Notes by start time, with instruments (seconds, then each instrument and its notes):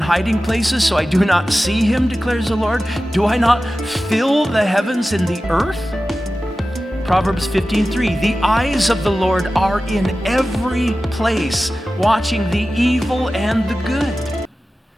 Already playing: ambient pad A3 C4 E4 G4
0.00 synth arpeggio sound G3, kick, closed hi-hat
0.16 analog synth bass D2, ambient pad D4, synth arpeggio sound D4, closed hi-hat
0.33 synth arpeggio sound E4, cross-stick, closed hi-hat
0.38 ambient pad A4, cross-stick
0.44 cross-stick
0.49 synth arpeggio sound F4, kick, closed hi-hat
0.55 closed hi-hat
0.60 closed hi-hat
0.66 synth arpeggio sound A3, ambient pad E5, cross-stick, closed hi-hat
0.71 closed hi-hat
0.77 closed hi-hat
0.82 synth arpeggio sound E4, closed hi-hat
0.98 synth arpeggio sound C5, kick, closed hi-hat
1.15 synth arpeggio sound C4, cross-stick, closed hi-hat
1.32 analog synth bass G2, synth arpeggio sound F4, cross-stick, closed hi-hat
1.48 synth arpeggio sound A3, kick, snare, closed hi-hat
1.64 analog synth bass D2, synth arpeggio sound C5, closed hi-hat
1.81 synth arpeggio sound A3, closed hi-hat
1.97 synth arpeggio sound D4, kick, closed hi-hat
2.14 synth arpeggio sound E4, closed hi-hat
2.30 synth arpeggio sound F4, closed hi-hat
2.47 synth arpeggio sound A3, kick, closed hi-hat
2.54 ambient pad F5
2.63 synth arpeggio sound E4, cross-stick, closed hi-hat
2.74 closed hi-hat
2.80 synth arpeggio sound C5, closed hi-hat
2.85 closed hi-hat
2.96 synth arpeggio sound C4, kick, cross-stick, closed hi-hat
3.13 synth arpeggio sound F4, closed hi-hat
3.29 synth arpeggio sound A3, cross-stick, closed hi-hat
3.46 soft synth lead B4, synth arpeggio sound C5, kick, closed hi-hat
3.62 synth arpeggio sound A3, closed hi-hat
3.79 synth arpeggio sound D4, soft synth lead A4, cross-stick, closed hi-hat
3.95 analog synth bass G2, synth arpeggio sound E4, kick, cross-stick, closed hi-hat
4.12 synth arpeggio sound F4, snare, closed hi-hat
4.28 synth arpeggio sound A3, cross-stick, closed hi-hat
4.45 synth arpeggio sound E4, kick, closed hi-hat
4.47 kick
4.49 kick
4.52 kick
4.54 kick
4.56 kick
4.59 synth arpeggio sound C5, kick, closed hi-hat
4.78 synth arpeggio sound C4, closed hi-hat
4.94 synth arpeggio sound F4, closed hi-hat
5.11 analog synth bass F2, synth arpeggio sound A3, closed hi-hat
5.19 closed hi-hat
5.27 synth arpeggio sound C5, closed hi-hat
5.35 closed hi-hat
5.43 analog synth bass A1, synth arpeggio sound G3, ambient pad A3, soft synth lead E5
5.60 synth arpeggio sound C4, kick, cross-stick, closed hi-hat
5.76 synth arpeggio sound A4
5.90 synth arpeggio sound A3, ambient pad E4, soft synth lead D5, cross-stick
6.09 synth arpeggio sound E4, kick, snare
6.26 synth arpeggio sound G3, closed hi-hat
6.42 synth arpeggio sound A4, cross-stick
6.47 cross-stick
6.51 ambient pad G4, cross-stick
6.55 cross-stick
6.59 analog synth bass D2, synth arpeggio sound G3, soft synth lead C5, kick, cross-stick
6.63 cross-stick
6.67 ambient pad C5, cross-stick
6.71 cross-stick
6.75 synth arpeggio sound B3, closed hi-hat
6.92 analog synth bass A1, synth arpeggio sound C4
7.08 synth arpeggio sound E4, kick
7.12 kick
7.17 kick
7.21 soft synth lead C5, kick
7.25 synth arpeggio sound G3, soft synth lead B4, kick, closed hi-hat
7.29 kick
7.33 kick
7.37 kick
7.41 synth arpeggio sound C4, soft synth lead G4
7.58 synth arpeggio sound A4, kick
7.74 synth arpeggio sound A3, snare, closed hi-hat
7.85 closed hi-hat
7.91 synth arpeggio sound E4, cross-stick
7.96 closed hi-hat
8.07 synth arpeggio sound G3, soft synth lead E5, kick
8.24 synth arpeggio sound A4, cross-stick, closed hi-hat, low conga
8.40 synth arpeggio sound G3
8.57 synth arpeggio sound B3, kick, cross-stick
8.73 synth arpeggio sound C4, soft synth lead D5, snare
8.90 synth arpeggio sound E4, closed hi-hat
9.06 synth arpeggio sound G3, soft synth lead C5, kick, cross-stick
9.23 analog synth bass D2, synth arpeggio sound C4, cross-stick
9.39 analog synth bass G1, synth arpeggio sound A4, closed hi-hat
9.56 synth arpeggio sound A3, kick, cross-stick
9.72 synth arpeggio sound E4
9.89 synth arpeggio sound G3, closed hi-hat
10.05 analog synth bass A1, synth arpeggio sound A4, kick
10.22 synth arpeggio sound G3
10.38 synth arpeggio sound B3, snare, closed hi-hat
10.55 synth arpeggio sound C4, kick
10.71 analog synth bass D2, ambient pad D4, synth arpeggio sound F4, soft synth lead A4
10.87 synth arpeggio sound A3, cross-stick, closed hi-hat
10.98 ambient pad A4
11.04 synth arpeggio sound E4, kick
11.21 synth arpeggio sound C5, cross-stick
11.37 synth arpeggio sound C4, snare
11.53 synth arpeggio sound F4, kick, closed hi-hat
11.70 synth arpeggio sound A3, ambient pad F4, cross-stick
11.87 analog synth bass G2, synth arpeggio sound C5, cross-stick
12.03 synth arpeggio sound A3, soft synth lead D5, kick, closed hi-hat
12.19 analog synth bass D2, synth arpeggio sound D4
12.26 ambient pad E5
12.36 synth arpeggio sound E4
12.52 synth arpeggio sound F4, kick, closed hi-hat
12.69 synth arpeggio sound A3
12.85 synth arpeggio sound E4
13.02 synth arpeggio sound C5, kick, snare, closed hi-hat
13.18 synth arpeggio sound C4, cross-stick
13.35 synth arpeggio sound F4, soft synth lead E5
13.51 synth arpeggio sound A3, kick, cross-stick, closed hi-hat
13.68 synth arpeggio sound C5
13.84 synth arpeggio sound A3, soft synth lead D5, cross-stick
14.01 synth arpeggio sound D4, kick, snare
14.17 synth arpeggio sound E4, closed hi-hat
14.21 closed hi-hat
14.25 closed hi-hat
14.30 soft synth lead E5, closed hi-hat
14.34 synth arpeggio sound F4, cross-stick, closed hi-hat
14.38 closed hi-hat
14.42 closed hi-hat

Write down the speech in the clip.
hiding places so I do not see him, declares the Lord? Do I not fill the heavens and the earth? Proverbs 15:3 The eyes of the Lord are in every place, watching the evil and the good.